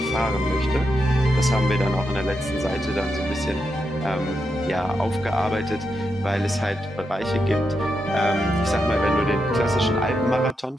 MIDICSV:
0, 0, Header, 1, 11, 480
1, 0, Start_track
1, 0, Key_signature, -2, "minor"
1, 0, Tempo, 573066
1, 96, Time_signature, 4, 2, 24, 8
1, 2496, Tempo, 587084
1, 3456, Tempo, 610376
1, 5856, Tempo, 575816
1, 8604, End_track
2, 0, Start_track
2, 0, Title_t, "Violin section"
2, 0, Program_c, 0, 48
2, 0, Note_on_c, 0, 86, 62
2, 95, Note_off_c, 0, 86, 0
2, 99, Note_on_c, 0, 84, 62
2, 577, Note_off_c, 0, 84, 0
2, 579, Note_on_c, 0, 82, 63
2, 646, Note_off_c, 0, 82, 0
2, 815, Note_on_c, 0, 81, 66
2, 1048, Note_off_c, 0, 81, 0
2, 1058, Note_on_c, 0, 84, 76
2, 1532, Note_off_c, 0, 84, 0
2, 2015, Note_on_c, 0, 74, 53
2, 2082, Note_off_c, 0, 74, 0
2, 2256, Note_on_c, 0, 79, 60
2, 2323, Note_off_c, 0, 79, 0
2, 2500, Note_on_c, 0, 78, 50
2, 2732, Note_off_c, 0, 78, 0
2, 2735, Note_on_c, 0, 82, 56
2, 2971, Note_off_c, 0, 82, 0
2, 2980, Note_on_c, 0, 81, 56
2, 3098, Note_off_c, 0, 81, 0
2, 3100, Note_on_c, 0, 79, 58
2, 3165, Note_off_c, 0, 79, 0
2, 3338, Note_on_c, 0, 77, 44
2, 3386, Note_off_c, 0, 77, 0
2, 3454, Note_on_c, 0, 78, 49
2, 3571, Note_off_c, 0, 78, 0
2, 3573, Note_on_c, 0, 79, 55
2, 3814, Note_off_c, 0, 79, 0
2, 3820, Note_on_c, 0, 78, 46
2, 3868, Note_off_c, 0, 78, 0
2, 3935, Note_on_c, 0, 79, 53
2, 5588, Note_off_c, 0, 79, 0
2, 6340, Note_on_c, 0, 62, 42
2, 6407, Note_off_c, 0, 62, 0
2, 7306, Note_on_c, 0, 62, 42
2, 7373, Note_off_c, 0, 62, 0
2, 8269, Note_on_c, 0, 63, 41
2, 8336, Note_off_c, 0, 63, 0
2, 8604, End_track
3, 0, Start_track
3, 0, Title_t, "Cor anglais"
3, 0, Program_c, 1, 69
3, 5861, Note_on_c, 1, 74, 44
3, 6312, Note_off_c, 1, 74, 0
3, 6346, Note_on_c, 1, 74, 44
3, 7283, Note_off_c, 1, 74, 0
3, 7306, Note_on_c, 1, 74, 50
3, 7775, Note_off_c, 1, 74, 0
3, 7793, Note_on_c, 1, 75, 48
3, 8256, Note_off_c, 1, 75, 0
3, 8267, Note_on_c, 1, 75, 52
3, 8604, Note_off_c, 1, 75, 0
3, 8604, End_track
4, 0, Start_track
4, 0, Title_t, "Trumpet section"
4, 0, Program_c, 2, 61
4, 5859, Note_on_c, 2, 70, 62
4, 5969, Note_off_c, 2, 70, 0
4, 6102, Note_on_c, 2, 75, 55
4, 6211, Note_off_c, 2, 75, 0
4, 6344, Note_on_c, 2, 74, 49
4, 6453, Note_off_c, 2, 74, 0
4, 6586, Note_on_c, 2, 79, 59
4, 6820, Note_off_c, 2, 79, 0
4, 6824, Note_on_c, 2, 77, 60
4, 6931, Note_off_c, 2, 77, 0
4, 7058, Note_on_c, 2, 75, 57
4, 7294, Note_off_c, 2, 75, 0
4, 7299, Note_on_c, 2, 74, 58
4, 7535, Note_off_c, 2, 74, 0
4, 7537, Note_on_c, 2, 72, 62
4, 7779, Note_off_c, 2, 72, 0
4, 7780, Note_on_c, 2, 70, 70
4, 8017, Note_on_c, 2, 69, 61
4, 8020, Note_off_c, 2, 70, 0
4, 8256, Note_on_c, 2, 72, 68
4, 8258, Note_off_c, 2, 69, 0
4, 8604, Note_off_c, 2, 72, 0
4, 8604, End_track
5, 0, Start_track
5, 0, Title_t, "Violin section"
5, 0, Program_c, 3, 48
5, 0, Note_on_c, 3, 70, 56
5, 88, Note_on_c, 3, 72, 56
5, 93, Note_off_c, 3, 70, 0
5, 155, Note_off_c, 3, 72, 0
5, 333, Note_on_c, 3, 63, 55
5, 569, Note_off_c, 3, 63, 0
5, 569, Note_on_c, 3, 67, 51
5, 1049, Note_off_c, 3, 67, 0
5, 1054, Note_on_c, 3, 69, 52
5, 1286, Note_on_c, 3, 72, 55
5, 1291, Note_off_c, 3, 69, 0
5, 1520, Note_on_c, 3, 75, 55
5, 1527, Note_off_c, 3, 72, 0
5, 1997, Note_off_c, 3, 75, 0
5, 2009, Note_on_c, 3, 74, 62
5, 2974, Note_on_c, 3, 72, 55
5, 2975, Note_off_c, 3, 74, 0
5, 3918, Note_off_c, 3, 72, 0
5, 3938, Note_on_c, 3, 70, 43
5, 4379, Note_off_c, 3, 70, 0
5, 4427, Note_on_c, 3, 67, 31
5, 4490, Note_off_c, 3, 67, 0
5, 4668, Note_on_c, 3, 72, 39
5, 4731, Note_off_c, 3, 72, 0
5, 4902, Note_on_c, 3, 70, 31
5, 4965, Note_off_c, 3, 70, 0
5, 5141, Note_on_c, 3, 75, 42
5, 5375, Note_off_c, 3, 75, 0
5, 5381, Note_on_c, 3, 74, 37
5, 5619, Note_on_c, 3, 72, 37
5, 5620, Note_off_c, 3, 74, 0
5, 5849, Note_on_c, 3, 70, 53
5, 5855, Note_off_c, 3, 72, 0
5, 6079, Note_off_c, 3, 70, 0
5, 6091, Note_on_c, 3, 75, 54
5, 6158, Note_off_c, 3, 75, 0
5, 6338, Note_on_c, 3, 74, 45
5, 6577, Note_off_c, 3, 74, 0
5, 6585, Note_on_c, 3, 79, 56
5, 6824, Note_off_c, 3, 79, 0
5, 6830, Note_on_c, 3, 77, 49
5, 7062, Note_on_c, 3, 75, 55
5, 7065, Note_off_c, 3, 77, 0
5, 7296, Note_off_c, 3, 75, 0
5, 7308, Note_on_c, 3, 74, 51
5, 7544, Note_off_c, 3, 74, 0
5, 7547, Note_on_c, 3, 72, 48
5, 7784, Note_off_c, 3, 72, 0
5, 7789, Note_on_c, 3, 70, 56
5, 8025, Note_off_c, 3, 70, 0
5, 8028, Note_on_c, 3, 69, 56
5, 8263, Note_off_c, 3, 69, 0
5, 8267, Note_on_c, 3, 72, 65
5, 8604, Note_off_c, 3, 72, 0
5, 8604, End_track
6, 0, Start_track
6, 0, Title_t, "Flute"
6, 0, Program_c, 4, 73
6, 5867, Note_on_c, 4, 67, 53
6, 6089, Note_off_c, 4, 67, 0
6, 6104, Note_on_c, 4, 72, 46
6, 6331, Note_off_c, 4, 72, 0
6, 6336, Note_on_c, 4, 70, 47
6, 6391, Note_off_c, 4, 70, 0
6, 6575, Note_on_c, 4, 75, 53
6, 6815, Note_off_c, 4, 75, 0
6, 6818, Note_on_c, 4, 74, 60
6, 7054, Note_off_c, 4, 74, 0
6, 7070, Note_on_c, 4, 72, 46
6, 7123, Note_off_c, 4, 72, 0
6, 7302, Note_on_c, 4, 70, 55
6, 7537, Note_off_c, 4, 70, 0
6, 7543, Note_on_c, 4, 69, 51
6, 7774, Note_off_c, 4, 69, 0
6, 7779, Note_on_c, 4, 67, 54
6, 8004, Note_off_c, 4, 67, 0
6, 8009, Note_on_c, 4, 65, 50
6, 8239, Note_off_c, 4, 65, 0
6, 8244, Note_on_c, 4, 69, 61
6, 8604, Note_off_c, 4, 69, 0
6, 8604, End_track
7, 0, Start_track
7, 0, Title_t, "French horn section"
7, 0, Program_c, 5, 60
7, 5854, Note_on_c, 5, 58, 50
7, 6082, Note_off_c, 5, 58, 0
7, 6102, Note_on_c, 5, 63, 47
7, 6344, Note_off_c, 5, 63, 0
7, 6361, Note_on_c, 5, 62, 41
7, 6465, Note_off_c, 5, 62, 0
7, 6583, Note_on_c, 5, 67, 56
7, 6819, Note_off_c, 5, 67, 0
7, 6836, Note_on_c, 5, 65, 52
7, 7068, Note_off_c, 5, 65, 0
7, 7075, Note_on_c, 5, 63, 52
7, 7303, Note_off_c, 5, 63, 0
7, 7315, Note_on_c, 5, 62, 59
7, 7538, Note_on_c, 5, 60, 47
7, 7548, Note_off_c, 5, 62, 0
7, 7775, Note_off_c, 5, 60, 0
7, 7777, Note_on_c, 5, 58, 55
7, 8019, Note_off_c, 5, 58, 0
7, 8019, Note_on_c, 5, 57, 50
7, 8127, Note_off_c, 5, 57, 0
7, 8261, Note_on_c, 5, 60, 71
7, 8604, Note_off_c, 5, 60, 0
7, 8604, End_track
8, 0, Start_track
8, 0, Title_t, "Viola section"
8, 0, Program_c, 6, 48
8, 0, Note_on_c, 6, 67, 57
8, 94, Note_on_c, 6, 57, 50
8, 1976, Note_off_c, 6, 57, 0
8, 1977, Note_off_c, 6, 67, 0
8, 2012, Note_on_c, 6, 60, 43
8, 2012, Note_on_c, 6, 66, 45
8, 2944, Note_off_c, 6, 60, 0
8, 2944, Note_off_c, 6, 66, 0
8, 2974, Note_on_c, 6, 58, 40
8, 2977, Note_on_c, 6, 67, 41
8, 3423, Note_off_c, 6, 58, 0
8, 3424, Note_off_c, 6, 67, 0
8, 3460, Note_on_c, 6, 60, 39
8, 3462, Note_on_c, 6, 69, 37
8, 3907, Note_off_c, 6, 60, 0
8, 3908, Note_off_c, 6, 69, 0
8, 3942, Note_on_c, 6, 70, 39
8, 3943, Note_on_c, 6, 58, 37
8, 5665, Note_off_c, 6, 70, 0
8, 5666, Note_off_c, 6, 58, 0
8, 6345, Note_on_c, 6, 55, 43
8, 6346, Note_on_c, 6, 62, 44
8, 6411, Note_off_c, 6, 55, 0
8, 6412, Note_off_c, 6, 62, 0
8, 7290, Note_on_c, 6, 55, 42
8, 7290, Note_on_c, 6, 62, 44
8, 7357, Note_off_c, 6, 55, 0
8, 7357, Note_off_c, 6, 62, 0
8, 8256, Note_on_c, 6, 57, 46
8, 8258, Note_on_c, 6, 60, 49
8, 8323, Note_off_c, 6, 57, 0
8, 8325, Note_off_c, 6, 60, 0
8, 8604, End_track
9, 0, Start_track
9, 0, Title_t, "Bassoon"
9, 0, Program_c, 7, 70
9, 5857, Note_on_c, 7, 55, 50
9, 6310, Note_off_c, 7, 55, 0
9, 6350, Note_on_c, 7, 55, 50
9, 7285, Note_off_c, 7, 55, 0
9, 7304, Note_on_c, 7, 55, 58
9, 7789, Note_on_c, 7, 57, 50
9, 7802, Note_off_c, 7, 55, 0
9, 8257, Note_off_c, 7, 57, 0
9, 8262, Note_on_c, 7, 57, 54
9, 8604, Note_off_c, 7, 57, 0
9, 8604, End_track
10, 0, Start_track
10, 0, Title_t, "Cello section"
10, 0, Program_c, 8, 48
10, 94, Note_on_c, 8, 48, 56
10, 2010, Note_off_c, 8, 48, 0
10, 2014, Note_on_c, 8, 50, 53
10, 2958, Note_off_c, 8, 50, 0
10, 2975, Note_on_c, 8, 51, 44
10, 3456, Note_off_c, 8, 51, 0
10, 3458, Note_on_c, 8, 50, 38
10, 3938, Note_off_c, 8, 50, 0
10, 3938, Note_on_c, 8, 43, 42
10, 5663, Note_off_c, 8, 43, 0
10, 5858, Note_on_c, 8, 46, 55
10, 6084, Note_off_c, 8, 46, 0
10, 6102, Note_on_c, 8, 51, 54
10, 6344, Note_off_c, 8, 51, 0
10, 6344, Note_on_c, 8, 50, 46
10, 6583, Note_on_c, 8, 55, 53
10, 6585, Note_off_c, 8, 50, 0
10, 6823, Note_off_c, 8, 55, 0
10, 6828, Note_on_c, 8, 53, 52
10, 7059, Note_off_c, 8, 53, 0
10, 7060, Note_on_c, 8, 51, 53
10, 7295, Note_off_c, 8, 51, 0
10, 7296, Note_on_c, 8, 50, 54
10, 7534, Note_off_c, 8, 50, 0
10, 7537, Note_on_c, 8, 48, 47
10, 7777, Note_on_c, 8, 46, 59
10, 7779, Note_off_c, 8, 48, 0
10, 7844, Note_off_c, 8, 46, 0
10, 8022, Note_on_c, 8, 45, 58
10, 8089, Note_off_c, 8, 45, 0
10, 8264, Note_on_c, 8, 48, 58
10, 8604, Note_off_c, 8, 48, 0
10, 8604, End_track
11, 0, Start_track
11, 0, Title_t, "Double bass section"
11, 0, Program_c, 10, 48
11, 89, Note_on_c, 10, 36, 54
11, 2007, Note_off_c, 10, 36, 0
11, 2007, Note_on_c, 10, 38, 47
11, 2955, Note_off_c, 10, 38, 0
11, 2971, Note_on_c, 10, 39, 40
11, 3453, Note_on_c, 10, 38, 41
11, 3454, Note_off_c, 10, 39, 0
11, 3935, Note_off_c, 10, 38, 0
11, 3939, Note_on_c, 10, 31, 36
11, 5663, Note_off_c, 10, 31, 0
11, 5858, Note_on_c, 10, 31, 50
11, 6263, Note_off_c, 10, 31, 0
11, 6828, Note_on_c, 10, 38, 46
11, 7223, Note_off_c, 10, 38, 0
11, 7782, Note_on_c, 10, 31, 49
11, 8180, Note_off_c, 10, 31, 0
11, 8604, End_track
0, 0, End_of_file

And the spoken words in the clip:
fahren möchte. Das haben wir dann auch in der letzten Seite dann so ein bisschen ähm, ja aufgearbeitet, weil mhm. es halt Bereiche gibt, ähm, ich sag mal, wenn du den klassischen Alpenmarathon